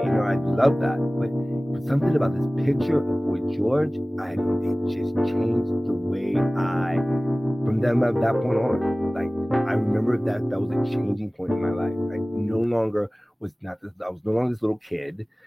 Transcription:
reed electric piano
Already playing: D5 F5
0.03 C3 A#3 D4 E4 G4
0.64 C3 A#3 D4 E4 A#4
2.00 C3 A#3 D4 E4 G4
2.79 G2 B3 D4 F4 A4
4.36 G2 B3 D4 F4 A4
5.15 G2 B3 D4 F4 A4
6.34 C3 A#3 D4 E4 G4
6.95 C3 A#3 D4 E4 G4
7.95 E4 G4
8.16 G4 A#4
8.34 A4 C5
8.55 G4 A#4
8.71 F2 A3 C4 D#4 F#4
8.81 G4
9.50 A#2 C4 D4 F4 G4
10.69 A#2 C4 D4 F4 G4
11.48 G2 A#3 D4 F4 A4

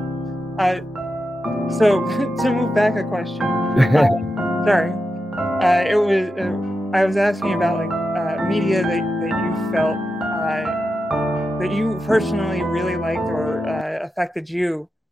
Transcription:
grand piano
Already playing: C2 E3 C4 G4 G5 E6 G6
0.96 E5 E6
1.44 A#2 E3 C4 G4 D5 D6
1.91 C5 C6
2.38 A#2 E3 C4 G4 A#4 G5 A#5
3.40 A2 F3 C4 F4 G5 C6 G6
4.37 G#2 F3 C4 F4 F5 C6 F6
5.33 F6
5.38 G2 G3 C4 E5 C6 E6
6.40 G2 G3 B3 D4
7.42 G#2 E3 B3 E4 D5 B5 D6
7.91 E5 E6
8.38 A2 E3 C4 E4 A5 E6 A6
8.84 G5 G6
9.31 A2 G3 C#4 E4 A5 E6 A6
9.77 G5 G6
10.21 F5 F6
10.65 E5 E6
11.11 D2 A3 D4 F4 D5 A5 D6
12.09 E2 G#3 B3 E4
12.60 B4 B5
13.15 A2 A3 C4 E4 A4 E5 A5

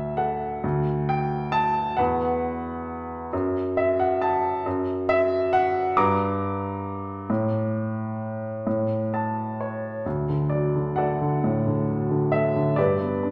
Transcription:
upright piano
Already playing: D2 E5
0.17 A4 F#5
0.64 D2
1.09 G5
1.52 A5
1.97 E2 B4 F#5
3.33 F#2
3.77 E5
4.00 F#5
4.21 A5
4.66 F#2
5.09 E5
5.53 F#5
5.97 G2 A#5 D6
7.30 A2
8.67 A2
9.14 A5
9.61 C#5
10.06 D2
10.30 D3
10.50 F#3 D5
10.76 D3
10.96 A3 A4 D5 F#5
11.21 D3
11.44 A2
11.67 D3
11.89 F#3
12.11 D3
12.32 A3 E5
12.56 D3
12.76 G2 G4 B4 D5
13.01 B3
13.23 D4

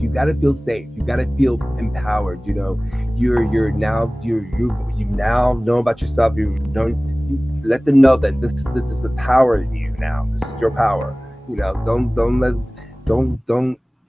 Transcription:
fingered electric bass
Already playing: D2
1.00 D2
1.16 C#2
1.61 B1
2.49 A1
2.92 A1
3.37 C#2
4.53 B1
4.69 A1
5.13 G1
6.01 D2
6.45 C#2
6.90 D2
8.05 D2
8.22 C#2
8.66 B1
9.54 A1
9.98 A1
10.42 C#2
11.58 B1
11.75 A1
12.18 G1
13.07 D2

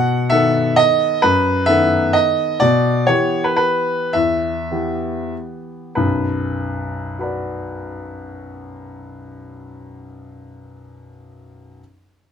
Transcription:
upright piano
Already playing: B2 F#5
0.30 D#3 B3 A4 E5
0.76 D#5
1.22 F#2 B4
1.66 D#3 B3 A4 E5
2.13 D#5
2.60 B2 D5
3.07 E3 B3 G4 C#5
3.44 B4
3.56 B4
4.13 E2 E5
4.71 E3 B3 G4
5.95 B1 F#2 B4
7.19 F#4 B4
7.23 D5

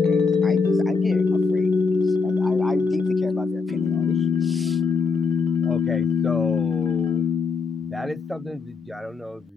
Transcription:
marimba
Already playing: E3
0.06 D4 A4
0.13 A4
0.20 A4
0.28 A4
0.34 F#3 A4
0.42 A4
0.50 A4
0.58 A4
0.65 D4 G4
0.95 F#3
1.12 F#4
1.19 F#4
1.27 D4 F#4
1.35 F#4
1.43 F#4
1.50 F#4
1.57 F#3 F#4
1.65 F#4
1.73 F#4
1.80 F#4
1.88 D4 F#4
1.95 F#4
2.01 F#4
2.08 F#4
2.16 F#4
2.22 F#3 F#4
2.29 F#4
2.37 F#4
2.44 F#4
2.52 F#4
2.59 D4 F#4
2.65 F#4
2.73 F#4
2.80 F#4
2.87 F#4
2.93 F#3 F#4
3.00 F#4
3.06 F#4
3.32 D4
3.68 E3 B3 E4
3.76 E3 B3 E4
3.85 E3 B3 E4
3.93 E3 B3 E4
4.01 E3 B3 E4
4.09 E3 B3 E4
4.16 E3 B3 E4
4.25 E3 B3 E4
4.33 E3 E4
4.38 B3 E4
4.44 E3 B3
4.50 E3 E4
4.56 B3 E4
4.62 E3 B3
4.67 E4
4.72 E3 B3 E4
4.80 E3 B3 E4
4.88 E3 B3 E4
4.96 E3 E4
5.01 B3
5.06 E3 B3 E4
5.14 E3 B3 E4
5.23 E3 B3 E4
5.31 E3 E4
5.36 E3 B3 E4
5.47 E3 B3 E4
5.55 E3 B3 E4
5.63 E3 B3 E4
5.71 E3 B3 E4
5.78 E3 B3 E4
5.87 E3 B3 E4
5.94 E3 E4
5.99 B3 E4
6.04 E3 B3
6.10 E3 E4
6.16 B3 E4
6.20 E3
6.25 E3 B3 E4
6.33 E3 B3 E4
6.41 E3 B3 E4
6.49 B3 E4
6.54 E3
6.58 E3 B3 E4
6.65 B3 E4
6.71 E3 B3 E4
6.79 E3 B3 E4
6.86 E3
6.90 B3 E4
6.95 E3 B3 E4
7.04 E3 E4
7.08 E3 B3
7.16 B3 E4

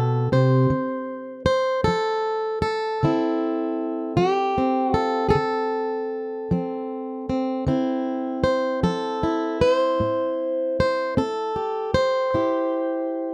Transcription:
steel-string acoustic guitar
Already playing: B2 G4 A4
0.32 C3 C5
0.70 D3
1.46 C5
1.84 F3 A4
2.62 A4
3.03 D3 C4 E4
4.17 F3 G4
4.58 C4
4.94 F4 A4
5.29 G#4 A4
5.35 D3
6.51 F3 C4
7.30 C4
7.67 D3 C4 E4
8.44 C5
8.83 F3 A4
9.23 E4
9.61 C5
10.00 A2
10.80 C5
11.17 C4 A4
11.56 G4
11.94 C5
12.34 A2 E4 G4

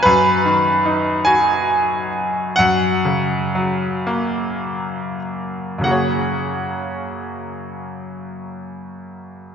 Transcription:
grand piano
0.03 F#2 B4
0.45 D#3
0.85 D#4
1.25 F#4 G#5
2.56 F#2 F#5
3.05 C#3
3.55 F#3
4.07 A#3
5.78 F#2 C#3
5.83 A#3 F#4 F#5
5.88 G#4 C#5

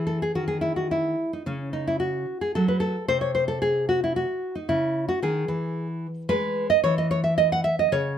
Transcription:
nylon-string guitar
Already playing: E3
0.07 A4
0.22 G#4
0.35 D#3 F#4
0.48 G#4
0.61 E4
0.76 F#4
0.91 E4
1.33 D#4
1.46 C#3 C#4
1.73 D#4
1.87 E4
2.00 F#4
2.41 G#4
2.55 F#3 A4
2.68 B4
2.80 A4
3.08 C3 C5
3.21 C#5
3.35 C5
3.48 A4
3.62 G#4
3.89 F#4
4.04 E4
4.16 F#4
4.55 D#4
4.69 C#3 E4
5.09 F#4
5.22 D#3 G#4
5.48 E3
6.29 G#3 B4
6.70 D#5
6.84 E3 C#5
6.98 D#5
7.11 C#5
7.24 E5
7.38 D#5
7.52 F#5
7.64 E5
7.79 D#5
7.92 C#3 C#5

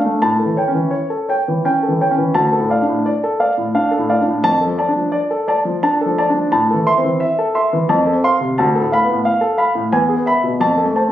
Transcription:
grand piano
0.00 D4
0.05 A3
0.22 A2 A5
0.39 A4
0.45 E3
0.57 C#5 G5
0.68 C#4
0.75 E3
0.91 C#5
1.10 A4
1.29 C#5 G5
1.48 E3
1.65 C#4 G5
1.83 A4
1.88 E3
2.01 C#5 G5
2.11 C#4
2.18 E3
2.34 D2 A5
2.53 A4
2.59 A2
2.70 D5 F5
2.82 D4
2.87 A2
3.06 D5
3.24 A4
3.40 D5 F5
3.57 A2
3.75 D4 F5
3.91 A4
3.98 A2
4.09 D5 F5
4.21 D4
4.27 A2
4.44 F2 A5
4.61 A4
4.67 F3
4.78 D5 A5
4.88 D4
4.96 F3
5.12 D5
5.31 A4
5.48 D5 A5
5.65 F3
5.83 D4 A5
6.01 A4
6.06 F3
6.18 D5 A5
6.30 D4
6.34 F3
6.52 A2 A5
6.71 E3 A4
6.87 E5 C6
6.97 C4
7.04 E3
7.20 E5
7.39 A4
7.55 E5 C6
7.73 E3
7.89 F2 A5
8.07 A4
8.12 C4
8.24 F5 C6
8.40 C3
8.58 D2 A5
8.75 A4
8.80 A2
8.92 F5 B5
9.04 B3
9.10 A2
9.25 F5
9.41 A4
9.58 F5 B5
9.75 A2
9.92 E2 G#5
10.09 G#4
10.17 B3
10.26 E5 B5
10.44 B2
10.60 F2 A5
10.78 A4
10.84 A3
10.96 C5 A5
11.08 C4

